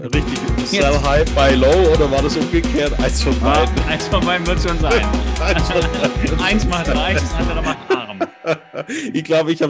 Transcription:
0.13 F#1 F#3 A#3 F4 F#4 G#4, kick, closed hi-hat, ride
0.27 snare
0.35 F#3 A#3 F4 F#4 G#4, closed hi-hat, ride
0.48 A#3, kick, closed hi-hat
0.58 snare, closed hi-hat, ride
0.81 A#1 A#3, closed hi-hat, ride
0.94 F3, kick, closed hi-hat
1.04 F#1, closed hi-hat, ride
1.16 kick
1.26 C#2, snare, closed hi-hat, ride
1.38 A#3 F4 F#4 G#4, closed hi-hat, ride
1.49 snare, closed hi-hat, ride
1.61 snare
1.72 C#2 F#4, closed hi-hat, ride
1.85 F#3, closed hi-hat
1.94 F#1 F#3 A#3 F4 F#4 G#4, kick, closed hi-hat, ride
2.17 F#3 A#3 F4 F#4 G#4, kick, closed hi-hat, ride
2.30 A#3, snare, closed hi-hat
2.41 snare, closed hi-hat, ride
2.53 kick
2.64 A#1 A#3, snare, closed hi-hat, ride
2.76 F3, closed hi-hat
2.86 F#1, closed hi-hat, ride
2.99 snare, ride
3.09 C#2, closed hi-hat
3.21 A#3, closed hi-hat, ride
3.31 snare, closed hi-hat, ride
3.43 snare
3.54 C#2 F#4, closed hi-hat, ride
3.66 F#3, closed hi-hat
3.77 E1 E3 D#4 E4 F#4 G#4 D#5, kick, closed hi-hat, ride
3.89 snare
3.99 E3 D#4 E4 F#4 G#4, closed hi-hat, ride
4.12 G#3, kick, closed hi-hat
4.22 snare, closed hi-hat, ride
4.45 G#1 A#3, closed hi-hat, ride
4.57 D#3, kick, closed hi-hat
4.68 E1, closed hi-hat, ride
4.80 kick
4.91 B1, snare, closed hi-hat, ride
5.03 G#3 D#4 E4 F#4 G#4, closed hi-hat, ride
5.13 snare, closed hi-hat, ride
5.26 snare
5.36 B1 E4, closed hi-hat, ride
5.48 E3, closed hi-hat
5.58 E1 E3 D#4 E4 F#4 G#4, kick, closed hi-hat, ride
5.72 B4
5.82 E3 D#4 E4 F#4 G#4, kick, closed hi-hat, ride
5.94 G#3, snare, closed hi-hat
6.04 snare, closed hi-hat, ride
6.16 kick
6.27 G#1 A#3, kick, closed hi-hat, ride
6.39 D#3, snare, closed hi-hat
6.50 E1, closed hi-hat, ride
6.62 kick
6.72 closed hi-hat, ride
6.85 G#1 G#3 C#5, closed hi-hat
6.95 C#5, snare, closed hi-hat, ride
7.08 E2, snare
7.18 E4, closed hi-hat, ride
7.30 G#1 E3, closed hi-hat
7.40 F#1 F#3 A#3 F4 F#4 G#4 A#4, kick, snare

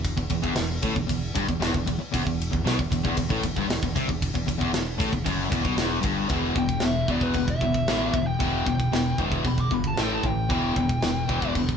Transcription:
Already playing: E1 E2
0.04 kick, ride
0.17 E1 E2, kick
0.30 E1 E2, kick, ride
0.42 E1 E2, kick
0.56 E1 E2, snare, ride
0.82 A1 A2, kick, ride
0.95 E1 E2, kick
1.07 E1 E2, kick, ride
1.35 G1 G2, kick, ride
1.48 E1 E2, kick
1.60 E1 E2, snare, ride
1.74 E1 E2, kick
1.86 E1 E2, kick, ride
1.99 muted distorted electric guitar stroke
2.12 E1 E2, kick, ride
2.24 E1 E2, kick
2.41 ride
2.51 E1 E2, kick
2.63 B1 B2, snare, ride
2.78 E1 E2, kick
2.91 E1 E2, kick, ride
3.04 E1 E2, kick
3.17 E1 E2, kick, ride
3.29 A1 A2, kick
3.43 E1 E2, kick, ride
3.57 G1 G2, kick
3.69 E1 E2, snare, ride
3.83 E1 E2, kick
3.96 C2 C3, kick, ride
4.08 E1 E2, kick
4.22 kick, ride
4.34 E1 E2, kick
4.46 E1 E2, kick, ride
4.58 E1 E2, kick
4.73 E1 E2, snare, ride
4.98 A1 A2, kick, ride
5.12 E1 E2, kick
5.25 F#1 F#2, kick, ride
5.51 E1 E2, kick, ride
5.64 B1 B2, kick
5.75 E1 E2, snare, ride
6.01 G1 G2, kick, ride
6.29 E1 E2 B2 E3, kick, china
6.56 E1 E2 B2 G5, kick
6.69 kick
6.80 E1 E2 B2, snare, china
6.86 E5
7.08 E1 E2 B2 E3 D5, kick
7.21 B4, kick
7.33 E1 E2 B2, kick, china
7.48 E5, kick
7.61 E1 E2 B2, kick
7.74 kick
7.87 A1 E2 B2 E3, snare, china
8.13 E1 E2 B2, kick
8.27 G5
8.39 E1 E2 B2 E3, kick, china
8.65 E1 E2 B2 G5, kick
8.80 kick
8.92 E1 E2 B2, snare, china
9.18 E1 E2 B2 E3, kick
9.32 kick
9.44 E1 E2 B2 B5, kick, china
9.58 D6, kick
9.71 G1 E2 B2 B5, kick
9.84 A5, kick
9.95 A1 A2 E3 A3, snare, china
10.00 G5
10.14 A5
10.23 A1 A2 E3 G5, kick
10.49 E1 E2 B2 E3 G5, kick, china
10.76 E1 E2 B2, kick
10.89 kick
11.01 E1 E2 B2, snare, china
11.28 E1 E2 B2 E3, kick
11.42 kick
11.55 E1 E2 B2, kick, china
11.69 kick

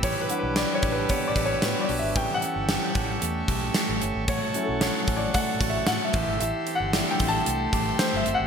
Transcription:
Already playing: G4 E6
0.03 A1 E3 G4 B4 C#5 D6, kick, closed hi-hat
0.21 B4
0.29 G3 D4 F#5, closed hi-hat
0.39 B4
0.43 B1
0.56 G4 D5, snare, closed hi-hat
0.74 C#5
0.83 A1 D4, kick, closed hi-hat
0.92 B4
1.09 B3 C#5, kick, closed hi-hat
1.28 D5
1.36 A1 G4, kick, closed hi-hat
1.46 C#5
1.62 A2 G3 B3 D4 F#4 B4, snare, closed hi-hat
1.81 D5
1.89 B1 D4, open hi-hat
1.99 G#1 E5
2.16 A1 E3 G3 B3 C#4 G4 A4 G5 C#6, kick, closed hi-hat
2.34 F#5
2.42 C#4, closed hi-hat
2.56 G1
2.69 G4, snare, closed hi-hat
2.95 A1 C#4, kick, closed hi-hat
3.21 E2 A3, closed hi-hat
3.48 B1 G4, kick, closed hi-hat
3.74 A3, snare, closed hi-hat
3.89 A1
4.01 G1 C#4, closed hi-hat
4.15 G#1
4.27 A1 A3 F#4 C#5 F#5 A5, kick, closed hi-hat
4.54 F#3 C#4 E4, closed hi-hat
4.63 A4
4.69 B1
4.81 F#4 C#5, snare, closed hi-hat
5.07 A1 C#4, kick, closed hi-hat
5.16 D5
5.34 A3 F#5, kick, closed hi-hat
5.61 A1 F#4, kick, closed hi-hat
5.70 E5
5.87 A2 A3 F#5, snare, closed hi-hat
6.05 E5
6.13 A1 E3 G4 C6 E6, kick, closed hi-hat
6.23 E5
6.27 G#1
6.40 A1 E3 G4 E5, closed hi-hat
6.67 C4, closed hi-hat
6.75 F#5
6.80 G1
6.93 A3 D4 E4 G4, snare, closed hi-hat
7.11 G5
7.20 A1 C4, kick, closed hi-hat
7.28 A5
7.46 C2 A3, closed hi-hat
7.73 A1 G4, kick, closed hi-hat
7.99 A3 C5, snare, closed hi-hat
8.13 G1 E5
8.26 G1 C4, closed hi-hat
8.34 F#5
8.40 G#1

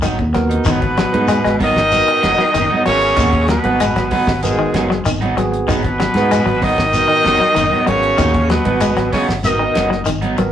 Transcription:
0.02 G#1 D#3 F#3 B3 D#4, closed hi-hat, high conga, shekere
0.19 D#2, muted clean electric guitar stroke, kick, low conga
0.33 F#3 B3 F#4 A#4, muted clean electric guitar stroke, kick, snare, closed hi-hat, low conga, shekere
0.49 D#4, muted clean electric guitar stroke, closed hi-hat, low conga
0.65 G#1 D#3 F#3 B3 D#4, kick, closed hi-hat, low conga, shekere
0.69 B2 B3 B4
0.82 muted clean electric guitar stroke, kick, closed hi-hat, low conga
0.97 F#3, muted clean electric guitar stroke, snare, closed hi-hat, shekere
1.12 G#2 B3 D#4 F#4 B4, closed hi-hat, high conga
1.28 G#3, muted clean electric guitar stroke, snare, closed hi-hat, shekere
1.44 G#1 G#3, muted clean electric guitar stroke, snare, closed hi-hat
1.59 D#3 F#3 B3 D#4, kick, open hi-hat, high conga, low conga, shekere
1.63 D#4 D#5
1.76 G#1, kick, snare
1.91 B3 F#4 A#4, muted clean electric guitar stroke, closed hi-hat, high conga, shekere
2.08 muted clean electric guitar stroke, closed hi-hat
2.22 F#1 F#3 B3 D#4, snare, closed hi-hat, high conga, shekere
2.38 F#3, muted clean electric guitar stroke, snare
2.54 F#1 D#3, snare, closed hi-hat, shekere
2.70 F#3 B3 D#4, muted fingered electric bass stroke, high conga
2.85 G#1 C#3 F#3 B3 C#4 F#4 A#4 C#5, muted clean electric guitar stroke, closed hi-hat, shekere
3.01 muted clean electric guitar stroke, closed hi-hat
3.17 D#2 F#3 B3 D#4, muted clean electric guitar stroke, kick, snare, closed hi-hat, low conga, shekere
3.32 muted clean electric guitar stroke, kick, closed hi-hat, low conga
3.48 B2 F#3 B3 B4, muted clean electric guitar stroke, snare, closed hi-hat, shekere
3.64 G#1 B3 D#4 F#4 B4, closed hi-hat, high conga
3.80 G#3, muted clean electric guitar stroke, snare, closed hi-hat, shekere
3.96 G#1 F#3, muted clean electric guitar stroke, snare, closed hi-hat
4.11 B2 F#3 B3 D#4 B4, kick, open hi-hat, high conga, low conga, shekere
4.27 G#1, kick, snare
4.42 G#2 G#3 B3 F#4 G#4 A#4, muted clean electric guitar stroke, snare, closed hi-hat, high conga, shekere
4.59 D#3
4.73 F#1 F#3 B3 D#4, snare, closed hi-hat, high conga, shekere
4.89 F#3, muted clean electric guitar stroke, snare
5.05 G#1 D#3, closed hi-hat, shekere
5.21 F#3 B3 D#4, closed hi-hat, high conga
5.36 G#1 F#3 B3 F#4 G#4, muted clean electric guitar stroke, closed hi-hat, high conga, shekere
5.52 muted clean electric guitar stroke, closed hi-hat
5.67 G#1 B2 D#3 F#3 B3 D#4 B4, kick, closed hi-hat, low conga, shekere
5.83 muted clean electric guitar stroke, kick, closed hi-hat, low conga
6.00 F#3, muted clean electric guitar stroke, snare, closed hi-hat, shekere
6.14 G#2 B3 D#4 F#4 B4, snare, closed hi-hat, high conga
6.31 G#3, muted clean electric guitar stroke, snare, closed hi-hat, shekere
6.46 G#1 F#3, muted clean electric guitar stroke, closed hi-hat
6.62 D#3 F#3 B3 D#4 D#5, kick, open hi-hat, high conga, low conga, shekere
6.78 G#1, kick, snare
6.93 B3 F#4 A#4, muted clean electric guitar stroke, closed hi-hat, high conga, shekere
7.08 D#3, closed hi-hat
7.24 F#1 F#3 B3 D#4, snare, closed hi-hat, high conga, shekere
7.40 F#3, muted clean electric guitar stroke, muted fingered electric bass stroke
7.55 F#1 D#3, closed hi-hat, shekere
7.71 F#3 B3, muted clean electric guitar stroke, muted fingered electric bass stroke, high conga
7.86 G#1 C#3 F#3 B3 C#4 F#4 A#4 C#5, muted clean electric guitar stroke, closed hi-hat, shekere
8.02 muted clean electric guitar stroke, closed hi-hat
8.17 D#2 D#3 F#3 D#4, muted clean electric guitar stroke, kick, closed hi-hat, low conga, shekere
8.34 muted clean electric guitar stroke, kick, closed hi-hat, low conga
8.49 B2 F#3 B3 B4, muted clean electric guitar stroke, snare, closed hi-hat, shekere
8.65 G#1 B3 D#4 F#4 B4, closed hi-hat, high conga
8.81 G#3, muted clean electric guitar stroke, closed hi-hat, shekere
8.97 G#1 F#3, muted clean electric guitar stroke, snare, closed hi-hat
9.12 C#3 F#3 B3 C#4 D#4 C#5, kick, snare, open hi-hat, high conga, low conga, shekere
9.29 G#1, kick, snare
9.43 D#3 B3 D#4 F#4 A#4 D#5, muted clean electric guitar stroke, snare, closed hi-hat, high conga, shekere
9.59 D#3
9.74 F#1 F#3 B3 D#4, snare, closed hi-hat, high conga, shekere
9.90 F#3, muted clean electric guitar stroke, snare
10.05 G#1 D#3, closed hi-hat, shekere
10.21 F#3 B3 D#4, closed hi-hat, high conga
10.37 G#1 F#3 B3 F#4 A#4, muted clean electric guitar stroke, closed hi-hat, high conga, shekere

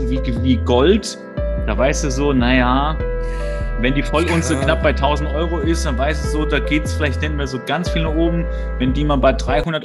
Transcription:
Already playing: A1 C3 E3 G3 A3 E4 A4
0.16 C5
0.36 E2
0.77 C2
1.37 A1 D5
1.58 A1
1.78 C5
2.39 A1
3.00 E1 B2 D3 B4
3.30 G1
3.40 D5
3.61 E1
4.11 E2
4.62 C2 C3 E3 G3 E5
4.82 C2
5.02 C5
5.63 C2
6.24 A1 C3 A3 A4
6.65 C5
6.85 E2
7.26 C2
7.86 A1 D5
8.07 A1
8.27 C5
8.88 A1
9.49 E1 D3 B3 E4 B4

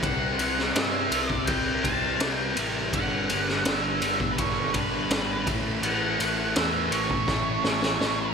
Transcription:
0.02 C2 C3 G3 C4 E4 F#5, kick, ride
0.39 C2 C3 G3 C4 E4, ride
0.58 snare
0.73 G2 C3 G3 C4 E5, snare, ride
0.78 E4
1.11 C2 C3 G3 C4 E4, ride
1.29 D5, kick
1.46 C2 C3 G5, kick, ride
1.50 G3 C4 E4
1.83 C2 C3 G3 C4 A5, kick, ride
1.87 E4
2.19 C2 C3 G3 C4 E4, snare, ride
2.34 G5
2.57 A1 C3 G3 C4 E4, ride
2.93 G1 G2 D3 G3 B3 D4 F#5, kick, ride
3.29 G1 G2 D3 G3 B3 D4, ride
3.48 snare
3.65 G1 G2 D3 G3 B3 D4 E5, snare, ride
4.01 G1 G2 D3 G3 B3 D4, ride
4.20 kick
4.32 B4
4.38 G1 G2 D3 G3 B3 D4 C#5, kick, ride
4.73 G1 G2 D3 G3 B3 D4 B4, kick, ride
5.10 G#1 G2 D3 G3 B3 D4, snare, ride
5.46 A1 A2 E3 A3 C#4 E4, kick, ride
5.83 A1 A2 E3 A3 C#4 E4 F#5, ride
6.20 A1 A2 E3 A3 C#4 E4, ride
6.56 E2 A2 E3 A3 C#4 E4 E5, snare, ride
6.90 A1 A2 E3 A3 C#4 E4 C#5, ride
7.10 kick
7.27 A1 A2 E3 A3 C#4 E4, kick, snare
7.64 A1 A2 E3 A3 C#4 E4, snare
7.82 snare
8.00 A1 A2 E3 A3 C#4 E4, snare

